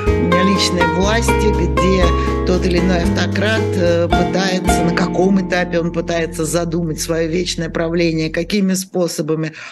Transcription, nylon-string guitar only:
\new Staff \with { instrumentName = "Nylon-string guitar" } { \time 4/4 \key f \minor \tempo 4 = 108 << { <bes ees' aes'>4 <bes ees' aes'>4 r8 <bes ees' aes'>4. | <bes e' aes'>8 <bes e' aes'>4 <bes e' aes'>4. <bes e' aes'>8 r8 | <f bes ees' aes'>8 r8 <f bes ees' aes'>2.~ | <f bes ees' aes'>1 | } \\ { f2 c2 | c2 g,2 | r1 | r1 | } >> }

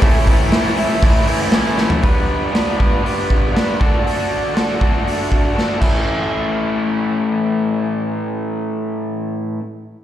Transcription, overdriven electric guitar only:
\new Staff \with { instrumentName = "Overdriven electric guitar" } { \time 4/4 \key a \mixolydian \tempo 4 = 119 <a, e a cis' e'>8 <a, e a cis' e'>8 <a, e a cis' e'>8 <a, e a cis' e'>8 <a, e a cis' e'>8 <a, e a cis' e'>8 <a, e a cis' e'>8 <a, e a cis' e'>8 | <g b d' b'>4 <g b d' b'>8 <g b d' b'>8 <g b d' b'>4 <g b d' b'>8 <d d' fis' a'>8 | <d d' fis' a'>4 <d d' fis' a'>8 <d d' fis' a'>8 <d d' fis' a'>4 <d d' fis' a'>8 <a, e a cis' e'>8~ | <a, e a cis' e'>1~ |
<a, e a cis' e'>1 | }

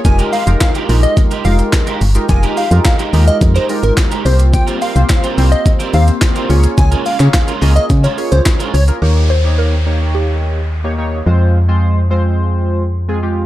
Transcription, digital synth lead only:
\new Staff \with { instrumentName = "Digital synth lead" } { \time 4/4 \key f \minor \tempo 4 = 107 aes''8 f''8 f''16 r8 ees''8 r16 f''16 r4 r16 | aes''8 f''8 f''16 r8 ees''16 r16 c''16 r16 bes'16 r8 c''16 r16 | g''8 f''8 f''16 r8 ees''8 r16 f''16 r4 r16 | aes''8 f''8 f''16 r8 ees''16 r16 des''16 r16 c''16 r8 des''16 r16 |
r1 | r1 | }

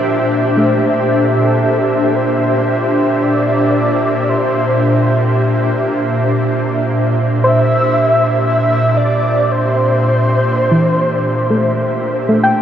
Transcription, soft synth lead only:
\new Staff \with { instrumentName = "Soft synth lead" } { \time 3/4 \key a \phrygian \tempo 4 = 57 r4 a'4 c''4 | d''4 c''4. r8 | r4 e''4 e''8 d''8 | c''2~ c''8 r8 | }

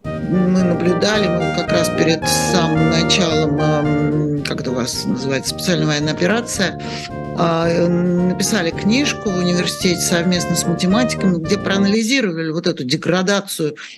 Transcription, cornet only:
\new Staff \with { instrumentName = "Cornet" } { \time 2/4 \key ees \major \tempo 4 = 110 ees''8 d''8 ees''8 d''8 | ees''8 f''8 ees''8. g''16 | aes''4 f''8. ees''16 | f''8 g''8 f''8 f'8 |
g'8 bes'8 bes'4 | ees''4 bes'8 c''8 | d''8 bes'8 c''8 bes'8 | bes'8 aes'8 bes'8 aes'8 |
bes'8 d''8 d''4 | f''4 c''8 d''8 | ees''8 c''8 d''8 c''8 | }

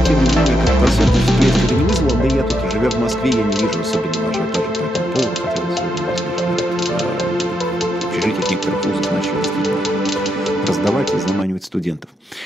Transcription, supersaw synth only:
\new Staff \with { instrumentName = "Supersaw synth" } { \time 4/4 \key a \minor \tempo 4 = 147 << { <a a' g''>1 | <a a' e''>1~ | <a a' e''>1 | <f f'>1~ |
<f f'>1 | <g d' b'>1~ | <g d' b'>1 | } \\ { c''1 | c''1~ | c''1~ | c''1~ |
c''1 | r1 | r1 | } >> }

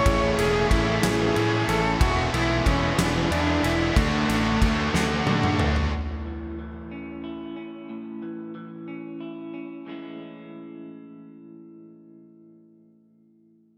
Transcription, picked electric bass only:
\new Staff \with { instrumentName = "Picked electric bass" } { \clef bass \time 6/8 \key a \major \tempo 4. = 61 a,,8 e,,8 a,,8 a,,8 a,8 a,,8 | e,,8 b,,8 e,,8 e,,8 e,8 e,,8 | d,8 a,,8 d,8 d,8 d8 d,8 | r2. |
r2. | r2. | r2. | }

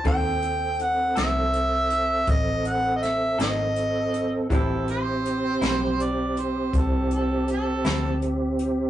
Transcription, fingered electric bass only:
\new Staff \with { instrumentName = "Fingered electric bass" } { \clef bass \time 12/8 \key a \minor \tempo 4. = 54 dis,4. bis,,4. a,,4. gis,,4. | a,,4. b,,4. c,4. d,4. | }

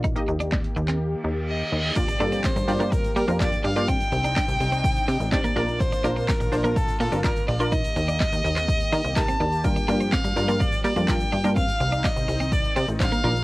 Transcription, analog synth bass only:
\new Staff \with { instrumentName = "Analog synth bass" } { \clef bass \time 4/4 \key g \minor \tempo 4 = 125 bes,,8 ees,4 ees,4 ees,4 ees,8 | r8 g,8. g,16 g,4 g16 f,8. g,8~ | g,8 c,8. c,16 c,4 c16 a,,8. bes,,8~ | bes,,8 bes,,8. bes,,16 bes,,4 bes,16 g,,8. bes,,8~ |
bes,,8 ees,8. ees,16 ees,4 ees16 c,8. ees,8~ | ees,8 g,8. g,16 g,4 g16 f,8. g,8~ | g,8 c,8. c,16 c,4 c16 a,,8. bes,,8 | }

